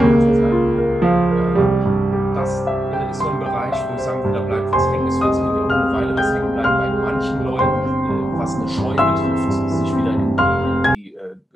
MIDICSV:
0, 0, Header, 1, 2, 480
1, 0, Start_track
1, 0, Key_signature, -4, "minor"
1, 0, Tempo, 1041667
1, 727, Tempo, 1096892
1, 1207, Tempo, 1036269
1, 2167, Tempo, 950872
1, 2168, Time_signature, 12, 3, 24, 8
1, 3607, Tempo, 931677
1, 5332, End_track
2, 0, Start_track
2, 0, Title_t, "Grand piano"
2, 0, Program_c, 0, 0
2, 0, Control_c, 0, 64, 127
2, 0, Note_on_c, 0, 58, 104
2, 13, Note_on_c, 0, 37, 68
2, 15, Control_c, 0, 64, 0
2, 91, Control_c, 0, 64, 127
2, 126, Note_on_c, 0, 49, 53
2, 240, Note_on_c, 0, 65, 57
2, 315, Note_off_c, 0, 49, 0
2, 360, Note_on_c, 0, 70, 53
2, 433, Note_off_c, 0, 65, 0
2, 469, Note_on_c, 0, 53, 86
2, 478, Note_off_c, 0, 58, 0
2, 480, Note_on_c, 0, 77, 57
2, 554, Note_off_c, 0, 70, 0
2, 603, Note_on_c, 0, 70, 51
2, 677, Note_off_c, 0, 77, 0
2, 712, Note_off_c, 0, 37, 0
2, 716, Note_on_c, 0, 55, 84
2, 721, Note_off_c, 0, 53, 0
2, 727, Note_off_c, 0, 70, 0
2, 728, Note_on_c, 0, 36, 68
2, 734, Control_c, 0, 64, 0
2, 816, Control_c, 0, 64, 127
2, 849, Note_on_c, 0, 43, 53
2, 966, Note_on_c, 0, 67, 57
2, 1041, Note_off_c, 0, 43, 0
2, 1081, Note_on_c, 0, 72, 51
2, 1159, Note_off_c, 0, 67, 0
2, 1205, Note_on_c, 0, 76, 54
2, 1278, Note_off_c, 0, 72, 0
2, 1326, Note_on_c, 0, 79, 58
2, 1402, Note_off_c, 0, 76, 0
2, 1453, Note_on_c, 0, 84, 63
2, 1520, Note_off_c, 0, 79, 0
2, 1570, Note_on_c, 0, 79, 60
2, 1642, Note_off_c, 0, 84, 0
2, 1693, Note_on_c, 0, 76, 57
2, 1761, Note_off_c, 0, 79, 0
2, 1813, Note_on_c, 0, 72, 52
2, 1884, Note_off_c, 0, 76, 0
2, 1925, Note_off_c, 0, 55, 0
2, 1935, Note_on_c, 0, 43, 58
2, 2007, Note_off_c, 0, 72, 0
2, 2052, Note_on_c, 0, 67, 55
2, 2124, Note_off_c, 0, 43, 0
2, 2150, Note_off_c, 0, 36, 0
2, 2158, Note_on_c, 0, 84, 79
2, 2160, Note_on_c, 0, 80, 54
2, 2162, Note_on_c, 0, 72, 57
2, 2168, Note_off_c, 0, 67, 0
2, 2170, Note_on_c, 0, 29, 59
2, 2178, Control_c, 0, 64, 0
2, 2268, Control_c, 0, 64, 127
2, 2293, Note_on_c, 0, 60, 46
2, 2392, Note_off_c, 0, 80, 0
2, 2393, Note_off_c, 0, 72, 0
2, 2402, Note_on_c, 0, 87, 76
2, 2409, Note_off_c, 0, 84, 0
2, 2410, Note_on_c, 0, 75, 57
2, 2417, Note_on_c, 0, 36, 44
2, 2487, Note_off_c, 0, 60, 0
2, 2539, Note_on_c, 0, 56, 46
2, 2608, Note_off_c, 0, 36, 0
2, 2635, Note_off_c, 0, 75, 0
2, 2646, Note_on_c, 0, 89, 68
2, 2648, Note_off_c, 0, 87, 0
2, 2655, Note_on_c, 0, 77, 51
2, 2660, Note_on_c, 0, 60, 49
2, 2727, Note_off_c, 0, 56, 0
2, 2779, Note_on_c, 0, 36, 44
2, 2845, Note_off_c, 0, 60, 0
2, 2873, Note_off_c, 0, 77, 0
2, 2885, Note_off_c, 0, 89, 0
2, 2887, Note_on_c, 0, 91, 80
2, 2892, Note_on_c, 0, 79, 61
2, 2902, Note_on_c, 0, 56, 47
2, 2963, Note_off_c, 0, 36, 0
2, 3013, Note_on_c, 0, 60, 47
2, 3084, Note_off_c, 0, 56, 0
2, 3111, Note_off_c, 0, 79, 0
2, 3122, Note_on_c, 0, 89, 79
2, 3125, Note_off_c, 0, 91, 0
2, 3126, Note_on_c, 0, 77, 59
2, 3129, Note_on_c, 0, 84, 57
2, 3134, Note_on_c, 0, 36, 49
2, 3201, Note_off_c, 0, 60, 0
2, 3249, Note_on_c, 0, 56, 44
2, 3322, Note_off_c, 0, 36, 0
2, 3369, Note_on_c, 0, 60, 49
2, 3440, Note_off_c, 0, 56, 0
2, 3494, Note_on_c, 0, 36, 42
2, 3561, Note_off_c, 0, 60, 0
2, 3587, Note_off_c, 0, 77, 0
2, 3588, Note_off_c, 0, 29, 0
2, 3589, Note_off_c, 0, 84, 0
2, 3602, Note_on_c, 0, 84, 76
2, 3606, Note_off_c, 0, 89, 0
2, 3610, Note_on_c, 0, 72, 57
2, 3610, Note_on_c, 0, 79, 57
2, 3611, Note_off_c, 0, 36, 0
2, 3614, Note_on_c, 0, 31, 53
2, 3615, Control_c, 0, 64, 0
2, 3707, Control_c, 0, 64, 127
2, 3734, Note_on_c, 0, 60, 49
2, 3861, Note_on_c, 0, 43, 47
2, 3926, Note_off_c, 0, 60, 0
2, 3979, Note_on_c, 0, 52, 46
2, 4048, Note_off_c, 0, 43, 0
2, 4097, Note_on_c, 0, 60, 43
2, 4165, Note_off_c, 0, 52, 0
2, 4211, Note_on_c, 0, 43, 45
2, 4284, Note_off_c, 0, 60, 0
2, 4310, Note_off_c, 0, 72, 0
2, 4310, Note_off_c, 0, 79, 0
2, 4317, Note_off_c, 0, 84, 0
2, 4317, Note_on_c, 0, 88, 89
2, 4323, Note_on_c, 0, 76, 66
2, 4324, Note_on_c, 0, 84, 68
2, 4332, Note_on_c, 0, 52, 52
2, 4402, Note_off_c, 0, 43, 0
2, 4451, Note_on_c, 0, 60, 52
2, 4523, Note_off_c, 0, 52, 0
2, 4574, Note_on_c, 0, 43, 46
2, 4642, Note_off_c, 0, 60, 0
2, 4694, Note_on_c, 0, 52, 46
2, 4763, Note_off_c, 0, 43, 0
2, 4807, Note_on_c, 0, 60, 55
2, 4881, Note_off_c, 0, 52, 0
2, 4930, Note_on_c, 0, 43, 46
2, 4997, Note_off_c, 0, 60, 0
2, 5022, Note_off_c, 0, 76, 0
2, 5023, Note_off_c, 0, 84, 0
2, 5029, Note_off_c, 0, 31, 0
2, 5039, Note_on_c, 0, 89, 85
2, 5040, Note_off_c, 0, 88, 0
2, 5043, Note_on_c, 0, 77, 67
2, 5043, Note_on_c, 0, 84, 67
2, 5048, Note_off_c, 0, 43, 0
2, 5050, Note_on_c, 0, 29, 65
2, 5054, Control_c, 0, 64, 0
2, 5137, Control_c, 0, 64, 127
2, 5171, Note_on_c, 0, 60, 50
2, 5269, Note_off_c, 0, 77, 0
2, 5269, Note_off_c, 0, 84, 0
2, 5278, Note_on_c, 0, 92, 91
2, 5284, Note_off_c, 0, 89, 0
2, 5284, Note_on_c, 0, 80, 65
2, 5292, Note_on_c, 0, 36, 47
2, 5332, Note_off_c, 0, 29, 0
2, 5332, Note_off_c, 0, 36, 0
2, 5332, Note_off_c, 0, 60, 0
2, 5332, Note_off_c, 0, 80, 0
2, 5332, Note_off_c, 0, 92, 0
2, 5332, End_track
0, 0, End_of_file